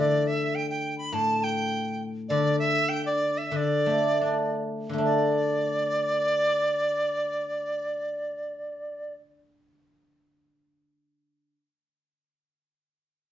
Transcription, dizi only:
0.00 D5
0.27 E5
0.55 G5
0.70 G5
0.98 B5
1.13 A5
1.43 G5
2.29 D5
2.59 E5
2.89 G5
3.06 D5
3.38 E5
3.56 D5
5.04 D5

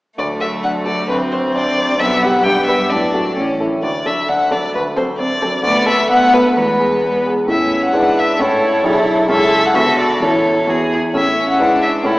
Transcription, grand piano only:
0.18 D2
0.41 A4
0.64 D4
0.86 A4
1.09 D2
1.32 C5
1.55 D4
1.77 C5
2.00 B1
2.24 G4 B4
2.46 G2
2.68 G4 B4
2.92 A2
3.14 F#4 A4
3.37 A2
3.60 E4 A4
3.83 D2
4.06 A4
4.29 D4
4.51 A4
4.75 D2
4.97 A4
5.20 C4
5.42 A4
5.63 D2
5.86 A4
6.10 B3
6.34 A4
6.57 E2
6.80 G#4
7.04 B3
7.26 G#4
7.46 A2 C#4 E4 A4
7.92 G#2 D4 E4 B4
8.39 A2 C#4 E4 A4
8.83 B1 D4 E4 G#4
9.28 C#2 C#4 E4 A4
9.74 D2 B3 F#4 A4
10.20 E2 C#4 E4 A4
10.67 E2 B3 E4 G#4
11.13 A2 C#4 E4 A4
11.59 G#2 D4 E4 B4
12.03 A2 C#4 E4 A4

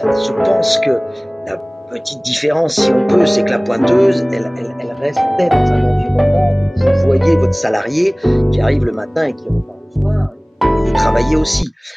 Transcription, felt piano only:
0.03 A3 G#4 B4
0.08 C#5
0.35 A3 G#4 B4
0.40 E5
2.77 G#3 G4 A#4
2.82 C5
3.08 G#3 G4 A#4
3.13 D5
3.20 D#5
3.79 C3 B3 E4
3.84 D5
5.16 G5
5.51 A3 B3 F#4 F#5
6.19 D5
6.81 C5
6.86 C#5
7.21 B4
8.23 A3 B3 F#4
10.61 G3 A3 E4 B5
10.95 A5

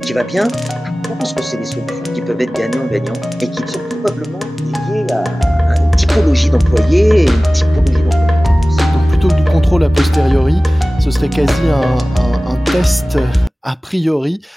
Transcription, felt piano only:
Already playing: C#5
0.52 D#5
0.69 F#5
1.20 D#5
1.37 C#5
1.87 B4
2.04 B4
2.54 C#5
3.22 D#5
3.72 A#4
4.73 G#5
5.41 F5
6.08 D5
6.76 D#5
7.43 D#5
8.11 F5
8.45 A#5
8.78 G5
9.29 D#5
9.46 D5
10.13 G5
10.81 F#5
11.48 C#5
11.82 C#5
12.15 D#5
12.83 D#5

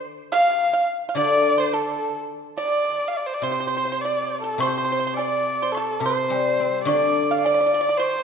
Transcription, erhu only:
0.32 F5
1.17 D5
1.60 C5
1.74 A4
2.60 D5
3.08 F5
3.17 D5
3.26 C5
3.34 D5
3.43 C5
3.71 C5
4.01 D5
4.42 A4
4.60 C5
5.17 D5
5.72 A4
6.00 C5
6.84 D5
7.41 D5
7.98 C5

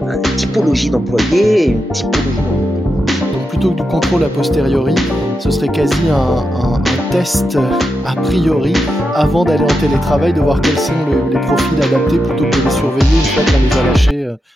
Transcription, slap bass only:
0.01 C3
0.14 muted slap bass stroke
0.25 C2
0.49 C3
0.72 A#1
0.96 A#2
1.09 A#2
1.20 A#1
1.43 A#2
1.67 G1
1.91 G2
2.03 muted slap bass stroke
2.14 G1
2.38 F1
2.62 F2
2.85 F1
2.98 F1
3.09 F2
3.33 C3
3.56 C2
3.80 C3
3.92 muted slap bass stroke
4.03 C2
4.27 C3
4.51 A#1
4.74 A#2
4.87 A#2
4.98 A#1
5.21 A#2
5.45 G1
5.68 G2
5.81 muted slap bass stroke
5.92 G1
6.16 F1
6.40 F2
6.63 F1
6.76 F1
6.87 F2
7.11 C3
7.34 C2
7.58 C3
7.70 muted slap bass stroke
7.81 C2
8.05 C3
8.28 A#1
8.52 A#2
8.64 A#2
8.76 A#1
8.99 A#2
9.23 G1
9.47 G2
9.59 muted slap bass stroke
9.70 G1
9.94 F1
10.17 F2
10.41 F1
10.54 F1
10.65 F2
10.88 C3
11.12 C2
11.35 C3
11.48 muted slap bass stroke
11.59 C2
11.83 C3
12.06 A#1
12.30 A#2
12.42 A#2
12.53 A#1
12.77 A#2
13.01 G1
13.24 G2
13.37 muted slap bass stroke
13.48 G1
13.72 F1
13.95 F2

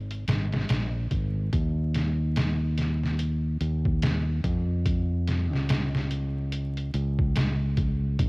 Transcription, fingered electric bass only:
Already playing: G#1
0.28 G#1
0.69 A#1
1.11 G#1
1.53 D#2
3.61 D#2
4.44 F2
5.52 C#2
6.94 C#2
8.19 A#1

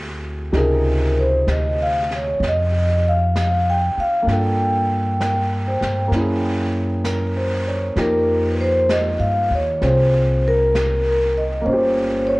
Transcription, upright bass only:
Already playing: D2
0.53 C#2
1.47 D2
2.40 F2
3.98 muted upright bass stroke
4.27 G2
5.81 G2
6.11 F#2
7.96 F2
9.19 G2
9.50 D#2
9.81 C2
11.67 G1

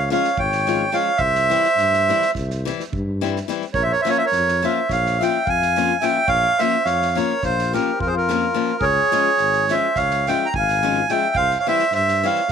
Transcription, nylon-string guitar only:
0.10 F3 G#3 C#4 F4
0.67 F3 G#3 C#4 F4
0.92 F3 G#3 C#4 F4
1.50 E3 G3 C4 E4
2.09 E3 G3 C4 E4
2.65 E3 G3 C4 E4
3.21 E3 G3 C4 E4
3.48 E3 G3 C4 E4
4.05 F3 A#3 C#4 F4
4.62 F3 A#3 C#4 F4
5.21 F3 A#3 C#4 F4
5.76 F3 A#3 C#4 F4
6.02 F3 A#3 C#4 F4
6.59 F3 A#3 C#4 F4
7.15 F3 A#3 C#4 F4
7.73 F3 A#3 C#4 F4
8.29 F3 A#3 C#4 F4
8.54 F3 A#3 C#4 F4
9.12 F3 G#3 C#4 F4
9.69 F3 G#3 C#4 F4
10.27 F3 G#3 C#4 F4
10.83 F3 G#3 C#4 F4
11.10 F3 G#3 C#4 F4
11.67 E3 G3 C4 E4
12.24 E3 G3 C4 E4

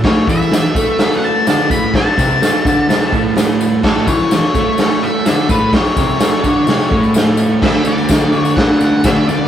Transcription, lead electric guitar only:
0.05 C#5
0.30 E5
1.00 E5
1.17 F#5
1.24 A5
1.48 A5
1.71 B5
1.96 A5
3.84 A4
4.07 C#5
4.80 C#5
5.03 E5
5.28 E5
5.50 B4
5.75 C#5
7.63 E5
7.87 D5
8.34 C#5
8.56 F#5
8.82 F#5
9.04 E5
9.29 D5

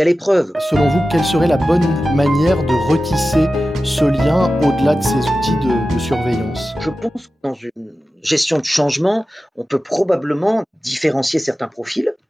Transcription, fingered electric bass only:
0.74 G#1
1.39 D#2
1.60 D#2
2.03 G1
2.46 F1
3.11 C2
3.32 C2
3.75 C2
4.18 C2
4.82 G2
5.04 B1
5.46 B1
5.90 E2
6.32 E2
6.54 B1
6.75 G#1
7.18 D#2

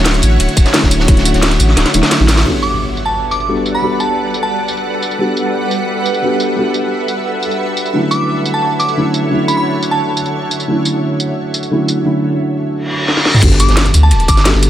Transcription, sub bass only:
Already playing: D1
0.23 A1
0.40 D1
0.57 D1
0.83 D1
1.08 D1
1.34 D1
1.60 A1
1.77 D1
1.94 D1
2.20 A1
13.43 G1
13.69 G1
13.94 D2
14.11 D1
14.28 G1
14.54 G1

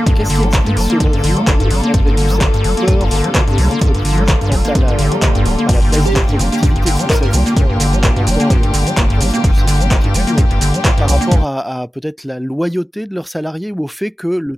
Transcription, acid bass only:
0.06 G2
0.19 G2
0.30 D3
0.43 G3
0.53 D3
0.66 G2
0.77 G3
0.90 A#3
1.00 G2
1.13 G2
1.24 D3
1.37 G3
1.47 D3
1.60 G2
1.71 G3
1.83 A#3
1.94 G2
2.07 G2
2.17 D3
2.30 G3
2.41 D3
2.54 G2
2.64 G3
2.77 A#3
2.88 G2
3.01 G2
3.11 D3
3.24 G3
3.35 D3
3.48 G2
3.58 G3
3.71 A#3
3.81 G2
3.94 G2
4.05 D3
4.18 G3
4.28 D3
4.41 G2
4.52 G3
4.65 A#3
4.75 G2
4.88 G2
4.99 D3
5.12 G3
5.22 D3
5.35 G2
5.45 G3
5.59 A#3
5.69 G2
5.82 G2
5.93 D3
6.05 G3
6.16 A2
6.29 G2
6.39 G3
6.52 A#3
6.63 G2
6.76 G2
6.86 D3
6.99 G3
7.10 A2
7.23 G2
7.33 G3
7.46 A#3
7.56 G2
7.70 G2
7.80 D3
7.93 G3
8.03 A2
8.16 G2
8.27 G3
8.40 A#3
8.50 G2
8.63 G2
8.74 D3
8.87 G3
8.97 A2
9.10 G2
9.20 G3
9.34 A#3
9.44 G2
9.57 G2
9.67 D3
9.80 G3
9.91 A2
10.04 G2
10.14 G3
10.27 A#3
10.38 G2
10.51 G2
10.61 D3
10.74 G3
10.85 A2
10.98 G2
11.08 G3
11.21 A#3
11.31 G2

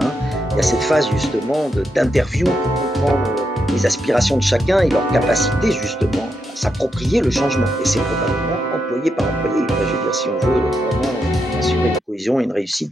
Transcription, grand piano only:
Already playing: B3 C4 E4 G4 B4 D5
0.02 A4 F#5
0.33 G4 E5
0.51 E4 C5
0.62 C4 E4 F#4 A4
2.46 C4 E4 F#4 A4
3.07 B3 D4 F#4 A4
4.91 B3 D4 F#4 A4
5.21 B3 E4 G4 B4
5.28 C4
7.36 C4 E4 G4 B4
7.97 C4 E4 G4 B4
8.28 C4 E4 G4 B4
9.20 C4 E4 G4 B4
9.69 C4 E4 G4 B4
10.42 C4 E4 F#4 A4
11.95 C4 E4 F#4

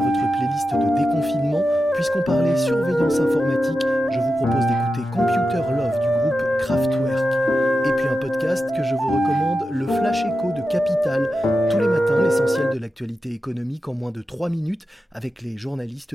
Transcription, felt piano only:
Already playing: G2
0.73 A#3 D4 G4
2.27 C3
3.00 C4 D4 E4
4.44 A#2
5.18 A#3 F4 G4
6.69 C3
7.47 C4 E4 G4
9.08 G2
9.87 A#3 G4 A4
11.44 A2
12.17 C4 G4 C5

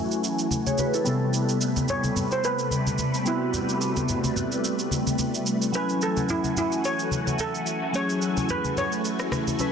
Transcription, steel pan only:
1.90 C#5
2.32 C5
2.45 B4
3.27 E4
5.75 B4
6.03 A4
6.30 E4
6.58 E4
6.85 C#5
7.41 A4
7.95 C#5
8.50 B4
8.78 C#5

